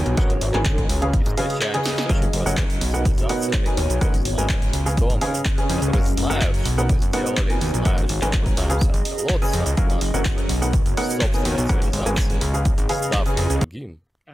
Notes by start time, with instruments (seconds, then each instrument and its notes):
Already playing: upright piano B2 D#4 A#4 B4 G#5, ambient pad B3 F#4 C#5
0.06 analog synth bass B1, closed hi-hat
0.17 analog synth bass G#1, upright piano G#3 C#4 A#4 B4 F#5, ambient pad G#4, kick, closed hi-hat
0.30 closed hi-hat
0.41 analog synth bass G#1, open hi-hat
0.50 analog synth bass G#1, upright piano G#3 C#4 A#4 B4 G#5, ambient pad D#5 A#5, clap, closed hi-hat
0.65 kick, clap, closed hi-hat
0.78 kick, closed hi-hat
0.89 analog synth bass C#2, ambient pad C#4, open hi-hat
1.02 upright piano C#3 C#4 G#4 B4 F5, closed hi-hat
1.13 kick, closed hi-hat
1.26 analog synth bass G#1, closed hi-hat
1.37 upright piano C#3 C#4 G#4 B4 F5, open hi-hat
1.50 closed hi-hat
1.61 clap, closed hi-hat
1.74 upright piano C#3 C#4 G#4 B4 G#5, closed hi-hat
1.85 snare, open hi-hat
1.98 snare, closed hi-hat
2.09 analog synth bass F#1, upright piano F#3 C#4 F#4 A#4 F5, ambient pad F#4, kick, closed hi-hat, cabasa
2.15 ambient pad C#5
2.22 closed hi-hat, cabasa
2.33 analog synth bass F#1, open hi-hat
2.42 analog synth bass F#1, upright piano F#3 C#4 F#4 A#4 F#5, ambient pad G#5
2.46 cabasa
2.57 kick, clap, closed hi-hat, cabasa
2.70 closed hi-hat, cabasa
2.81 analog synth bass B1, ambient pad B3, open hi-hat
2.94 upright piano B2 D#4 A#4 B4 F#5, cabasa
3.05 kick, closed hi-hat, cabasa
3.18 analog synth bass F#1, closed hi-hat, cabasa
3.29 upright piano B2 D#4 A#4 B4 F#5, open hi-hat
3.42 cabasa
3.53 kick, clap, closed hi-hat, cabasa
3.66 upright piano B2 D#4 A#4 B4 G#5, closed hi-hat, cabasa
3.77 analog synth bass D#2, open hi-hat
3.90 analog synth bass B1, closed hi-hat, cabasa
4.01 analog synth bass G#1, upright piano G#3 C#4 A#4 B4 F#5, ambient pad G#4, kick, closed hi-hat, cabasa
4.14 closed hi-hat, cabasa
4.25 analog synth bass G#1, ambient pad D#5, open hi-hat
4.34 analog synth bass G#1, upright piano G#3 C#4 A#4 B4 G#5, ambient pad A#5
4.38 cabasa
4.49 kick, clap, closed hi-hat, cabasa
4.62 closed hi-hat, cabasa
4.73 analog synth bass C#2, ambient pad C#4, open hi-hat
4.86 upright piano C#3 C#4 G#4 B4 F5, cabasa
4.97 kick, closed hi-hat, cabasa
5.10 analog synth bass G#1, closed hi-hat, cabasa
5.21 upright piano C#3 C#4 G#4 B4 F5, open hi-hat
5.34 cabasa
5.45 kick, clap, closed hi-hat, cabasa
5.58 upright piano C#3 C#4 G#4 B4 G#5, closed hi-hat, cabasa
5.69 analog synth bass F2, open hi-hat
5.82 analog synth bass C#2, closed hi-hat, cabasa
5.93 analog synth bass F#1, upright piano F#3 C#4 F#4 A#4 F5, ambient pad F#4, kick, closed hi-hat, cabasa
6.04 ambient pad G#5, closed hi-hat, cabasa
6.17 analog synth bass F#1, open hi-hat
6.26 analog synth bass F#1, upright piano F#3 C#4 F#4 A#4 F#5, ambient pad C#5
6.31 cabasa
6.41 kick, clap, closed hi-hat, cabasa
6.54 closed hi-hat, cabasa
6.65 analog synth bass B1, ambient pad B3, open hi-hat
6.78 upright piano B2 D#4 A#4 B4 F#5, cabasa
6.89 kick, closed hi-hat, cabasa
7.02 analog synth bass F#1, closed hi-hat, cabasa
7.13 upright piano B2 D#4 A#4 B4 F#5, open hi-hat
7.26 cabasa
7.37 kick, clap, closed hi-hat, cabasa
7.50 upright piano B2 D#4 A#4 B4 G#5, closed hi-hat, cabasa
7.61 analog synth bass D#2, open hi-hat
7.74 analog synth bass B1, closed hi-hat, cabasa
7.85 analog synth bass G#1, upright piano G#3 C#4 A#4 B4 F#5, ambient pad G#4, kick, closed hi-hat, cabasa
7.98 closed hi-hat, cabasa
8.09 analog synth bass G#1, open hi-hat
8.13 ambient pad D#5
8.18 analog synth bass G#1, upright piano G#3 C#4 A#4 B4 G#5, ambient pad A#5, clap, cabasa
8.33 kick, clap, closed hi-hat, cabasa
8.46 kick, closed hi-hat, cabasa
8.57 analog synth bass C#2, ambient pad C#4, open hi-hat
8.70 upright piano C#3 C#4 G#4 B4 F5, closed hi-hat, cabasa
8.81 kick, closed hi-hat, cabasa
8.94 analog synth bass G#1, closed hi-hat, cabasa
9.05 open hi-hat
9.18 cabasa
9.29 kick, clap, closed hi-hat, cabasa
9.42 upright piano C#3 C#4 G#4 B4 G#5, closed hi-hat, cabasa
9.53 analog synth bass F2, open hi-hat
9.66 analog synth bass C#2, closed hi-hat, cabasa
9.77 analog synth bass F#1, upright piano F#3 C#4 F#4 A#4 F5, ambient pad F#4, kick, closed hi-hat, cabasa
9.90 closed hi-hat, cabasa
9.97 analog synth bass F#1, ambient pad G#5, open hi-hat
10.06 ambient pad C#5
10.14 analog synth bass F#1, upright piano F#3 C#4 F#4 A#4 F#5, cabasa
10.25 kick, clap, closed hi-hat, cabasa
10.38 closed hi-hat, cabasa
10.49 analog synth bass B1, ambient pad B3, open hi-hat
10.62 upright piano B2 D#4 A#4 B4 F#5, cabasa
10.73 kick, closed hi-hat, cabasa
10.86 analog synth bass F#1, closed hi-hat, cabasa
10.97 upright piano B2 D#4 A#4 B4 F#5, open hi-hat
11.10 cabasa
11.21 kick, clap, closed hi-hat, cabasa
11.34 upright piano B2 D#4 A#4 B4 G#5, closed hi-hat, cabasa
11.45 analog synth bass D#2, open hi-hat
11.58 analog synth bass B1, closed hi-hat, cabasa
11.69 analog synth bass G#1, upright piano G#3 C#4 A#4 B4 F#5, ambient pad G#4, kick, closed hi-hat, cabasa
11.82 closed hi-hat, cabasa
11.89 ambient pad D#5
11.93 analog synth bass G#1, open hi-hat
12.02 analog synth bass G#1, upright piano G#3 C#4 A#4 B4 G#5, ambient pad A#5
12.06 cabasa
12.17 kick, clap, closed hi-hat, cabasa
12.30 closed hi-hat, cabasa
12.41 analog synth bass C#2, ambient pad C#4, open hi-hat
12.54 upright piano C#3 C#4 G#4 B4 F5, cabasa
12.65 kick, closed hi-hat, cabasa
12.78 analog synth bass G#1, closed hi-hat, cabasa
12.89 upright piano C#3 C#4 G#4 B4 F5, open hi-hat
13.02 cabasa
13.13 kick, clap, closed hi-hat, cabasa
13.26 upright piano C#3 C#4 G#4 B4 G#5, closed hi-hat, cabasa
13.37 analog synth bass F2, open hi-hat
13.50 analog synth bass C#2, closed hi-hat, cabasa